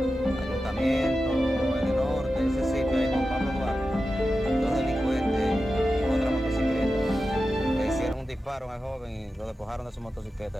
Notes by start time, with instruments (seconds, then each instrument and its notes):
Already playing: detuned saw bass C2, string section A3 C4 D4 A4, felt piano C4, violin section C5
0.00 felt piano B3, string section C5
0.09 string section G4
0.24 felt piano G3, violin section D5
0.51 felt piano B4
0.77 felt piano C4, violin section E5
1.03 felt piano E4
1.30 felt piano C4, violin section D5
1.56 felt piano B3
1.83 felt piano G3, violin section C5
2.09 felt piano B4
2.36 felt piano C4
2.62 felt piano E4
2.88 felt piano C4, violin section E5
3.14 felt piano B3, violin section G5
3.40 felt piano G3
3.67 felt piano G4
3.93 detuned saw bass A1, felt piano G3, violin section E5
4.19 felt piano A4
4.45 felt piano C4, violin section F5
4.72 felt piano E4
4.98 felt piano C4, violin section G5
5.25 felt piano A3
5.50 felt piano G3, violin section F5
5.77 felt piano A4
6.02 felt piano C4, violin section E5
6.30 felt piano E4
6.57 felt piano C4
6.82 felt piano A3
7.08 felt piano G3, violin section G5
7.35 felt piano A4, violin section A5
7.60 felt piano C4
7.88 felt piano E4